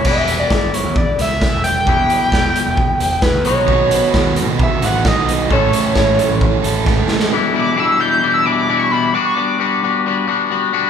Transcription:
<<
  \new Staff \with { instrumentName = "Analog synth lead" } { \time 4/4 \key e \dorian \tempo 4 = 132 e''8. d''8. cis''8 d''8 e''4 g''8~ | g''2. b'8 cis''8~ | cis''4. r8 e''8 fis''8 dis''4 | cis''2. r4 |
r8 d'''8 e'''16 e'''16 g'''8. e'''16 d'''8. cis'''16 b''8 | d'''16 cis'''16 d'''4. r2 | }
  \new Staff \with { instrumentName = "Distorted electric guitar" } { \time 4/4 \key e \dorian r1 | r1 | <dis b dis' fis'>2~ <dis b dis' fis'>8 <dis b dis' fis'>8 <dis b dis' fis'>4 | <e a cis' a'>2~ <e a cis' a'>8 <e a cis' a'>8 <e a cis' a'>4 |
r1 | r1 | }
  \new Staff \with { instrumentName = "Clean electric guitar" } { \clef bass \time 4/4 \key e \dorian <e, b, e g b e'>1 | <e, b, e g b e'>2.~ <e, b, e g b e'>8 <b, fis b dis' fis'>8~ | <b, fis b dis' fis'>2.~ <b, fis b dis' fis'>8 r8 | <a, e a cis' a'>1 |
<e, b, e g d' e'>8 <e, b, e g d' e'>8 <e, b, e g d' e'>8 <e, b, e g d' e'>8 <e, b, e g d' e'>8 <e, b, e g d' e'>8 <e, b, e g d' e'>8 <e, b, e g d' e'>8 | <g b d' fis'>8 <g b d' fis'>8 <g b d' fis'>8 <g b d' fis'>8 <g b d' fis'>8 <g b d' fis'>8 <g b d' fis'>8 <g b d' fis'>8 | }
  \new Staff \with { instrumentName = "Picked electric bass" } { \clef bass \time 4/4 \key e \dorian e,,4 g,,8. e,8 r16 cis,8. e,,8. | e,,8 r8 e,,8 r16 e,,8 r16 e,,8. e,16 b,,8~ | b,,4 dis,8. b,8 r16 a,,8. b,,8. | a,,8 r8 a,,8 r16 a,,8 r16 a,,8. fis,,8 r16 |
r1 | r1 | }
  \new DrumStaff \with { instrumentName = "Drums" } \drummode { \time 4/4 <cymc bd>8 hh8 <bd sn>8 hh8 bd8 <hh sn>8 <bd sn>8 hh8 | bd8 hh8 <bd sn>8 hh8 bd8 hh8 <bd sn>8 hh8 | bd8 hh8 <bd sn>8 hh8 bd8 <hh sn>8 <bd sn>8 hh8 | bd8 hh8 <bd sn>8 hh8 bd8 hh8 <bd sn>8 sn16 sn16 |
r4 r4 r4 r4 | r4 r4 r4 r4 | }
>>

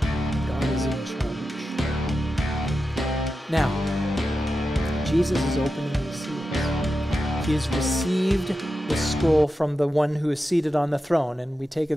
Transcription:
<<
  \new Staff \with { instrumentName = "Tonewheel organ" } { \time 4/4 \key d \mixolydian \tempo 4 = 101 r8 <e'' f''>8 d''16 a'16 c''16 a'16 f'16 c'16 d'16 c'16 <a d'>4~ | <a d'>4 r4 <e' f'>16 a'16 d''16 c''16 a'16 c''16 f''16 d''16 | c''16 d''16 d''2 r8 <cis'' d''>4~ | <cis'' d''>4 c''16 a'16 a'8 f'8 r4. | }
  \new Staff \with { instrumentName = "Tonewheel organ" } { \time 4/4 \key d \mixolydian <fis d'>1 | <fis a d'>8 r2. r8 | <fis a d'>1 | <fis a d'>8 r2 <fis a d'>8 r4 | }
  \new Staff \with { instrumentName = "Distorted electric guitar" } { \clef bass \time 4/4 \key d \mixolydian d,8 d,8 c8 r4. d,8 d,8 | d,8 d,8 c8 r8 g,4 d,4 | d,8 d,8 c8 r4. d,8 d,8 | d,8 d,8 c8 r4. d,8 d,8 | }
  \new Staff \with { instrumentName = "Fingered electric bass" } { \clef bass \time 4/4 \key d \mixolydian d,,8 d,,8 c,8 r4. d,,8 d,,8 | d,,8 d,,8 c,8 r8 g,,4 d,,4 | d,,8 d,,8 c,8 r4. d,,8 d,,8 | d,,8 d,,8 c,8 r4. d,,8 d,,8 | }
  \new DrumStaff \with { instrumentName = "Drums" } \drummode { \time 4/4 <bd cymr>8 cymr8 <cymr sn>8 cymr8 <bd cymr>8 cymr8 <cymr sn>8 cymr8 | <bd cymr>8 cymr8 <cymr sn>8 cymr8 <bd cymr>8 cymr8 <cymr sn>8 cymr8 | <bd cymr>8 cymr8 <cymr sn>8 cymr8 <bd cymr>8 cymr8 <cymr sn>8 cymr8 | <bd cymr>8 cymr8 <cymr sn>8 cymr8 <bd cymr>8 cymr8 <cymr sn>8 cymr8 | }
>>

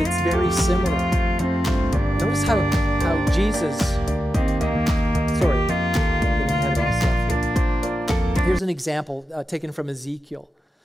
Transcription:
<<
  \new Staff \with { instrumentName = "Cello" } { \time 4/4 \key bes \major \tempo 4 = 112 f'8 g'4 f'4 c'4 d'8~ | d'2.~ d'8 r8 | c'8 bes4. g'8 f'4. | f'8 f'4 d'4. r8 d'8 | }
  \new Staff \with { instrumentName = "Grand piano" } { \time 4/4 \key bes \major <a f' c''>8 <a f' a'>8 <a f' g'>8 <a f' c''>8 <a f' c''>8 <a f' c''>8 <a f' c''>8 <bes g' d''>8~ | <bes g' d''>8 <bes g' d''>8 <bes g' d''>8 <bes g' c''>8 <bes g' d''>8 <bes g' d''>8 <bes g' d''>8 <bes g' d''>8 | <bes g' ees''>8 <bes g' ees''>8 <bes g' ees''>8 <bes g' ees''>8 <bes g' ees''>8 <bes g' ees''>8 <bes g' a'>8 <bes f' d''>8~ | <bes f' d''>8 <bes f' d''>8 <bes f' d''>8 <bes f' d''>8 <bes f' c''>8 <bes f' d''>8 <bes f' a'>8 <a f' c''>8 | }
  \new Staff \with { instrumentName = "Grand piano" } { \clef bass \time 4/4 \key bes \major r2. r8 g,8~ | g,4 r2. | ees4. r2 d8~ | d4 r2. | }
  \new Staff \with { instrumentName = "Picked electric bass" } { \clef bass \time 4/4 \key bes \major f,8. f,8. f,4 f,8 g,8 g,,8 | g,,8. g,,2~ g,,16 f,,8 d,8 | ees,8. ees,8. ees,4 f,8 ees,8 d,8 | d,8. bes,,2~ bes,,16 f,8 f,8 | }
  \new DrumStaff \with { instrumentName = "Drums" } \drummode { \time 4/4 hh16 hh16 <hh tomfh>8 <hc hh bd sn>8 <hh tomfh>16 hh16 <hh bd>8 hh8 <hc hh bd sn>16 tomfh16 <hh bd tomfh>8 | hh8 <hh tomfh>8 <hc hh bd sn>8 <hh tomfh>8 <hh bd>8 hh8 <hc hh bd sn>16 tomfh16 <hh tomfh>8 | <hh bd>16 hh16 <hh tomfh>8 <hc hh bd sn>8 <hh tomfh>16 hh16 <hh bd>8 hh8 <hc hh bd sn>16 tomfh16 <hh bd tomfh>8 | hh16 hh16 <hh tomfh>8 <hc hh bd sn>8 <hh tomfh>16 hh16 <hh bd>8 hh8 <hc hh bd sn>16 tomfh16 <hh bd tomfh>8 | }
>>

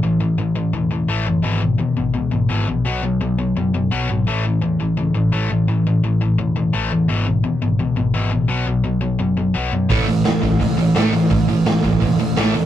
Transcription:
<<
  \new Staff \with { instrumentName = "Distorted electric guitar" } { \clef bass \time 4/4 \key e \major \tempo 4 = 170 r1 | r1 | r1 | r1 |
r1 | r1 | r1 | <a, e a>8 <a, e>8 <a, e>8 <a, e>8 <a, e>8 <a, e>8 <a, e a>8 <a, e>8 |
<a, e>8 <a, e>8 <a, e>8 <a, e>8 <a, e>8 <a, e>8 <a, e a>8 <a, e>8 | }
  \new Staff \with { instrumentName = "Overdriven electric guitar" } { \clef bass \time 4/4 \key e \major <a, e>8 <a, e>8 <a, e>8 <a, e>8 <a, e>8 <a, e>8 <a, e a>8 <a, e>8 | <e, b, e>8 <e, b,>8 <e, b,>8 <e, b,>8 <e, b,>8 <e, b,>8 <e, b, e>8 <e, b,>8 | <b, fis b>8 <b, fis>8 <b, fis>8 <b, fis>8 <b, fis>8 <b, fis>8 <b, fis b>8 <b, fis>8 | <a, e a>8 <a, e>8 <a, e>8 <a, e>8 <a, e>8 <a, e>8 <a, e a>8 <a, e>8 |
<a, e>8 <a, e>8 <a, e>8 <a, e>8 <a, e>8 <a, e>8 <a, e a>8 <a, e>8 | <e, b, e>8 <e, b,>8 <e, b,>8 <e, b,>8 <e, b,>8 <e, b,>8 <e, b, e>8 <e, b,>8 | <b, fis b>8 <b, fis>8 <b, fis>8 <b, fis>8 <b, fis>8 <b, fis>8 <b, fis b>8 <b, fis>8 | <a, e a>8 <a, e>8 <a, e>8 <a, e>8 <a, e>8 <a, e>8 <a, e a>8 <a, e>8 |
<a, e>8 <a, e>8 <a, e>8 <a, e>8 <a, e>8 <a, e>8 <a, e a>8 <a, e>8 | }
  \new Staff \with { instrumentName = "Picked electric bass" } { \clef bass \time 4/4 \key e \major a,,8 a,,8 a,,4 e,,4 a,,8 fis,,8 | gis,,4 dis,8 gis,,8 cis,8 gis,,8 gis,,8 bes,,8 | b,,8 b,,8 b,,4 fis,,4 b,,8 gis,,8 | a,,4 e,8 a,,8 cis,8 a,,8 a,,8 a,,8 |
a,,8 a,,8 a,,4 e,,4 a,,8 e,8 | gis,,4 dis,8 gis,,8 cis,8 gis,,8 gis,,8 a,,8 | b,,8 b,,8 b,,4 fis,,4 b,,8 fis,8 | a,,4 e,8 a,,8 cis,8 a,,8 a,,8 a,,8 |
a,,8 a,,8 a,,4 e,,4 a,,8 e,8 | }
  \new DrumStaff \with { instrumentName = "Drums" } \drummode { \time 4/4 r4 r4 r4 r4 | r4 r4 r4 r4 | r4 r4 r4 r4 | r4 r4 r4 r4 |
r4 r4 r4 r4 | r4 r4 r4 r4 | r4 r4 r4 r4 | <hho bd>8 hho8 <hho sn>8 <hho bd>16 bd16 <hho bd>8 hho8 <hho sn>8 hho8 |
<hho bd>8 hho8 <hho sn>8 <hho bd>16 bd16 <hho bd>8 hho8 <hho sn>8 hho8 | }
>>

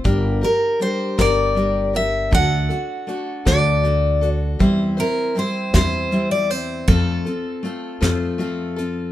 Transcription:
<<
  \new Staff \with { instrumentName = "Steel-string acoustic guitar" } { \time 6/8 \key g \dorian \tempo 4. = 53 r8 bes'8 c''8 d''4 e''8 | fis''4. d''4 r8 | r8 bes'8 c''8 c''8. d''16 c''8 | a'2 r4 | }
  \new Staff \with { instrumentName = "Steel-string acoustic guitar" } { \time 6/8 \key g \dorian <g d' g' bes'>8 <d' g' bes'>8 <g d' g' bes'>8 <g d' g' bes'>8 <g d' g' bes'>8 <d' g' bes'>8 | <d a d' fis' a'>8 <d' fis' a'>8 <a d' fis' a'>8 <d a d' fis' a'>8 <a d' fis' a'>8 <d' fis' a'>8 | <e g c' e' c''>8 <c' e' c''>8 <g c' e' c''>8 <e g c' e' c''>8 <g c' e' c''>8 <c' e' c''>8 | <f a c' f' a'>8 <c' f' a'>8 <a c' f' a'>8 <f a c' f' a'>8 <a c' f' a'>8 <c' f' a'>8 | }
  \new Staff \with { instrumentName = "Upright bass" } { \clef bass \time 6/8 \key g \dorian g,,8 r4 g,,4. | d,8 r4 d,4. | e,8 r4 e,4. | f,8 r4 f,4. | }
  \new DrumStaff \with { instrumentName = "Drums" } \drummode { \time 6/8 <hh bd>8 hh8 hh8 <hh bd sn>8 hh8 hh8 | <hh bd>8 hh8 hh8 <hh bd sn>8 hh8 hh8 | <hh bd>8 hh8 hh8 <hh bd sn>8 hh8 hh8 | <hh bd>8 hh8 hh8 <hh sn>8 hh8 hh8 | }
>>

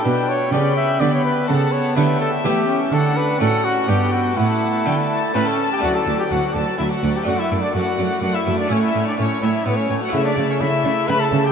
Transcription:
<<
  \new Staff \with { instrumentName = "Violin section" } { \time 3/4 \key d \major \tempo 4 = 125 << { g''2. | fis''4 e''2 | fis''4 fis''4 g''4 | fis''4 g''8 a''8 g''8 a''8 |
r2. | r2. | r2. | r2. | } \\ { r2. | r2. | r2. | r2 b''16 a''8 g''16 |
fis''16 a''8 g''16 fis''8 a''8 e''16 fis''8 g''16 | fis''16 e''8 d''16 fis''4 fis''16 e''8 d''16 | cis''16 e''8 d''16 cis''8 e''8 b'16 cis''8 fis''16 | e''16 d''8 cis''16 e''4 b''16 a''8 g''16 | } >> }
  \new Staff \with { instrumentName = "Violin section" } { \time 3/4 \key d \major g''4 b''2 | a''4 g''4 g''4 | fis''2. | a''2 a''8 r8 |
d''8 d''8 d''8 d''8 d''8 d''8 | d''8 d''8 d''8 d''8 d''8 d''8 | cis''8 cis''8 cis''8 cis''8 cis''8 cis''8 | e''8 e''8 e''8 e''8 e''8 e''8 | }
  \new Staff \with { instrumentName = "Trumpet" } { \time 3/4 \key d \major b'8 cis''8 d''8 e''8 d''16 cis''16 b'8 | a'8 cis''8 b'8 a'8 g'8. r16 | a'8 b'8 a'8 fis'8 g'8 fis'8 | e'2 b'16 a'8 g'16 |
fis'16 a'8 g'16 fis'8 a'8 e'16 fis'8 g'16 | fis'16 e'8 d'16 fis'4 fis'16 e'8 d'16 | cis'16 e'8 d'16 cis'8 e'8 b16 cis'8 fis'16 | e'16 d'8 cis'16 e'4 b'16 a'8 g'16 | }
  \new Staff \with { instrumentName = "Viola section" } { \time 3/4 \key d \major d'4 cis'4 b4~ | b2 a8 cis'8 | d'4 cis'4 b4 | a2 cis'8 r8 |
fis8 fis8 fis8 fis8 fis8 fis8 | a8 a8 a8 a8 a8 a8 | a8 a8 a8 a8 a8 a8 | a8 a8 a8 a8 a8 a8 | }
  \new Staff \with { instrumentName = "Harpsichord" } { \time 3/4 \key d \major r4 <b g'>4 <b g'>4 | r4 <a e' g'>4 <a e' g'>4 | r4 <a d' fis'>4 <b d'>4 | r4 <a d'>4 <a cis' e'>4 |
<a d' fis'>2. | <a d'>2. | <a cis' e'>2. | <a e'>2. | }
  \new Staff \with { instrumentName = "Harpsichord" } { \clef bass \time 3/4 \key d \major b,4 cis4 d4 | cis4 d4 e4 | d4 a,4 g,4 | a,4 d4 a,4 |
d,8 d,8 d,8 d,8 d,8 d,8 | fis,8 fis,8 fis,8 fis,8 fis,8 fis,8 | a,8 a,8 a,8 a,8 a,8 a,8 | cis8 cis8 cis8 cis8 cis8 cis8 | }
  \new Staff \with { instrumentName = "Cello section" } { \clef bass \time 3/4 \key d \major b,4 cis4 d4 | cis4 d4 e4 | d4 a,4 g,4 | a,4 d4 a,4 |
d,8 d,8 d,8 d,8 d,8 d,8 | fis,8 fis,8 fis,8 fis,8 fis,8 fis,8 | a,8 a,8 a,8 a,8 a,8 a,8 | cis8 cis8 cis8 cis8 cis8 cis8 | }
>>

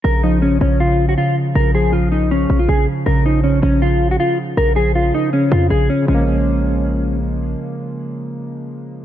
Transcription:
<<
  \new Staff \with { instrumentName = "Clean electric guitar" } { \time 4/4 \key bes \minor \tempo 4 = 159 bes'8 ees'8 des'8 des'8 f'8. ges'16 f'8 r8 | bes'8 aes'8 f'8 ees'8 des'8. f'16 aes'8 r8 | bes'8 ees'8 des'8 des'8 f'8. ges'16 f'8 r8 | bes'8 aes'8 f'8 ees'8 des'8 f'8 aes'8 des'8 |
des'2. r4 | r1 | }
  \new Staff \with { instrumentName = "Synth keys" } { \clef bass \time 4/4 \key bes \minor des8 f8 des4 des4 des4 | des8 f8 des4 des4 des4 | des8 f8 des4 des4 des4 | des8 f8 des4 des4 des4 |
<des f aes bes>1~ | <des f aes bes>1 | }
  \new Staff \with { instrumentName = "808-style bass" } { \clef bass \time 4/4 \key bes \minor bes,,4. bes,,4. r4 | bes,,2~ bes,,8 bes,,8 bes,,8 r8 | bes,,4. bes,,4. r4 | bes,,4. r4 f,8 bes,,8 r8 |
bes,,1 | r1 | }
>>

